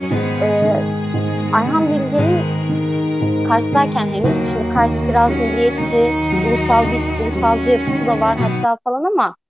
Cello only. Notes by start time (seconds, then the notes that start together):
Already playing: C#4
0.12 B3
0.64 G#3
3.75 G#3
4.26 A#3
5.28 C#4
5.79 D#4
7.33 C#4
8.37 B3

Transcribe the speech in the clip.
E, Ayhan Bilge'nin Kars'tayken henüz, şimdi Kars biraz milliyetçi, ulusal bir ulusalcı yapısı da var hatta falan ama